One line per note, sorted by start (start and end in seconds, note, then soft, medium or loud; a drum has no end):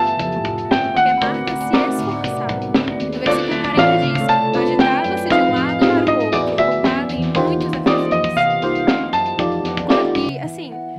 0.00 0.13 G1 medium
0.00 1.23 A3 medium
0.00 1.23 F4 medium
0.00 1.23 G4 medium
0.00 1.24 E5 medium
0.00 0.73 A5 loud
0.07 closed hi-hat medium
0.19 0.39 F2 medium
0.19 kick medium
0.19 closed hi-hat medium
0.32 closed hi-hat soft
0.44 0.65 F1 loud
0.44 kick medium
0.44 closed hi-hat medium
0.58 closed hi-hat soft
0.70 0.90 G1 medium
0.70 0.97 G5 medium
0.70 snare loud
0.84 closed hi-hat soft
0.95 1.16 D#2 medium
0.95 2.97 F#5 loud
0.95 closed hi-hat medium
1.09 closed hi-hat soft
1.21 1.42 D2 loud
1.21 1.68 C4 medium
1.21 1.68 F#4 medium
1.21 1.69 A#4 medium
1.21 1.69 D5 medium
1.21 kick loud
1.21 closed hi-hat medium
1.34 closed hi-hat soft
1.47 1.67 D2 medium
1.47 kick loud
1.47 closed hi-hat medium
1.61 closed hi-hat medium
1.73 2.66 C4 medium
1.73 1.79 D#4 medium
1.73 2.66 A#4 medium
1.73 2.67 D5 loud
1.73 snare loud
1.80 2.69 F#4 medium
1.98 2.18 D2 medium
1.98 open hi-hat medium
2.11 closed hi-hat medium
2.24 2.50 C3 medium
2.24 kick medium
2.24 closed hi-hat medium
2.37 closed hi-hat soft
2.49 2.69 C2 medium
2.49 kick loud
2.49 closed hi-hat medium
2.62 closed hi-hat medium
2.74 2.95 D2 medium
2.74 snare loud
2.88 kick medium
3.00 3.21 D#2 medium
3.00 closed hi-hat medium
3.12 snare soft
3.12 closed hi-hat soft
3.26 3.46 D2 loud
3.26 3.73 C4 medium
3.26 3.73 D4 medium
3.26 3.73 F4 medium
3.26 3.73 A4 medium
3.26 3.33 C#5 medium
3.26 3.79 D5 medium
3.26 kick loud
3.26 crash loud
3.34 3.76 D5 medium
3.51 3.72 D2 loud
3.51 snare soft
3.51 closed hi-hat medium
3.64 kick medium
3.64 closed hi-hat medium
3.77 4.47 C4 medium
3.77 4.47 D4 medium
3.77 4.47 F4 medium
3.77 4.47 A4 medium
3.77 3.84 C#5 medium
3.77 4.31 F5 medium
3.77 snare loud
3.84 4.50 D5 medium
4.02 4.23 D2 medium
4.02 closed hi-hat medium
4.15 kick medium
4.15 closed hi-hat medium
4.28 4.48 C3 medium
4.28 4.76 A5 loud
4.28 closed hi-hat medium
4.53 4.74 C2 medium
4.53 5.23 C4 medium
4.53 5.24 D4 medium
4.53 5.24 F4 medium
4.53 5.24 A4 medium
4.53 5.24 D5 medium
4.53 closed hi-hat medium
4.67 closed hi-hat medium
4.79 4.99 D2 medium
4.79 5.28 G5 medium
4.79 snare loud
4.91 closed hi-hat soft
5.04 5.30 F#2 loud
5.04 closed hi-hat medium
5.17 closed hi-hat medium
5.30 5.50 F2 loud
5.30 5.77 C4 medium
5.30 5.77 D#4 medium
5.30 5.77 F4 medium
5.30 5.77 G#4 medium
5.30 5.77 D#5 medium
5.30 6.10 F5 loud
5.30 kick loud
5.30 closed hi-hat medium
5.56 5.76 F2 medium
5.56 snare soft
5.56 closed hi-hat medium
5.69 closed hi-hat medium
5.81 6.32 C4 medium
5.81 6.32 D#4 medium
5.81 6.32 F4 medium
5.81 5.88 G4 medium
5.81 6.33 D#5 medium
5.81 snare loud
5.88 6.32 G#4 medium
6.07 6.27 G#2 medium
6.07 6.34 D#5 medium
6.07 kick medium
6.07 closed hi-hat medium
6.20 closed hi-hat medium
6.32 6.53 E2 loud
6.32 6.56 B3 medium
6.32 6.56 E4 medium
6.32 6.56 F#4 medium
6.32 6.56 G#4 medium
6.32 6.38 D5 medium
6.32 6.56 D5 medium
6.32 kick medium
6.32 closed hi-hat medium
6.46 snare soft
6.58 6.78 D2 loud
6.58 7.28 B3 medium
6.58 7.28 E4 medium
6.58 7.28 F#4 medium
6.58 7.28 G#4 medium
6.58 7.29 D5 medium
6.58 7.06 E5 medium
6.58 kick loud
6.58 closed hi-hat medium
6.71 closed hi-hat medium
6.83 7.03 E2 medium
6.83 snare loud
7.09 7.29 E2 loud
7.09 closed hi-hat medium
7.22 snare soft
7.22 closed hi-hat soft
7.34 7.55 D#2 loud
7.34 7.81 A#3 medium
7.34 7.82 D#4 medium
7.34 7.82 F4 medium
7.34 7.82 G4 medium
7.34 7.82 C5 medium
7.34 kick loud
7.34 closed hi-hat medium
7.47 closed hi-hat soft
7.60 7.80 D#2 loud
7.60 closed hi-hat medium
7.73 kick medium
7.73 closed hi-hat medium
7.86 8.56 A#3 medium
7.86 8.56 D#4 medium
7.86 8.56 F4 medium
7.86 8.56 G4 medium
7.86 8.10 D5 medium
7.86 8.56 D#5 medium
7.86 snare loud
7.99 closed hi-hat soft
8.11 8.31 F2 medium
8.11 8.38 D#5 medium
8.11 closed hi-hat medium
8.24 kick medium
8.24 closed hi-hat medium
8.36 8.56 C3 loud
8.36 9.15 F5 medium
8.36 closed hi-hat medium
8.50 closed hi-hat soft
8.61 8.87 C2 medium
8.61 9.32 A#3 medium
8.61 9.32 D#4 medium
8.61 9.32 F4 medium
8.61 9.32 G4 medium
8.61 9.32 C5 medium
8.61 closed hi-hat medium
8.75 closed hi-hat medium
8.87 9.07 D2 medium
8.87 snare loud
9.12 9.33 F#2 medium
9.12 10.11 A5 loud
9.12 closed hi-hat medium
9.26 closed hi-hat soft
9.38 9.59 F2 loud
9.38 9.85 A3 medium
9.38 9.85 D#4 medium
9.38 9.85 F4 medium
9.38 9.85 G4 medium
9.38 9.86 D5 medium
9.38 kick loud
9.38 closed hi-hat medium
9.52 closed hi-hat soft
9.64 9.84 F2 loud
9.64 snare soft
9.64 closed hi-hat medium
9.77 kick medium
9.77 closed hi-hat medium
9.89 10.29 A3 medium
9.89 10.29 D#4 medium
9.89 10.29 F4 medium
9.89 10.29 G4 medium
9.89 10.29 D5 loud
9.89 snare loud
10.15 10.29 G2 medium
10.15 kick medium
10.15 open hi-hat medium